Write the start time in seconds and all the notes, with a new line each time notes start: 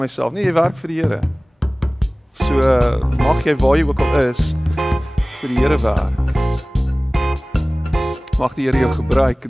0.44 high tom
0.64 high tom
1.04 mid tom
1.23 mid tom
1.62 floor tom
1.82 floor tom
2.02 kick, closed hi-hat
2.40 C#2 F4 G#4 C5, kick, closed hi-hat
2.62 closed hi-hat
2.81 C2, kick, cross-stick, closed hi-hat
3.03 C2
3.19 A#1 F4 G#4 C5, kick, open hi-hat
3.42 closed hi-hat
3.60 C2, kick, closed hi-hat
3.99 C#2 F4 G#4 C5, kick, closed hi-hat
4.21 closed hi-hat
4.39 D#2, kick, snare
4.66 mid tom
4.77 F4 G#4 C5
4.92 floor tom
5.18 kick, crash
5.56 C#2 F4 G#4 C5, kick, closed hi-hat
5.78 closed hi-hat
5.97 C2, kick, cross-stick, closed hi-hat
6.18 C2
6.35 A#1 F4 G#4 C5, kick, open hi-hat
6.57 closed hi-hat
6.75 C2, kick, closed hi-hat
7.14 C#2 F4 G#4 C5, kick, closed hi-hat
7.35 muted clean electric guitar stroke, closed hi-hat
7.55 D#2, kick, cross-stick, closed hi-hat
7.93 F4 G#4 C5, kick, open hi-hat
8.14 closed hi-hat
8.33 kick, closed hi-hat
8.73 D#2 C#4 F#4 A#4, kick, closed hi-hat
8.93 closed hi-hat
9.11 C#2, kick, cross-stick, closed hi-hat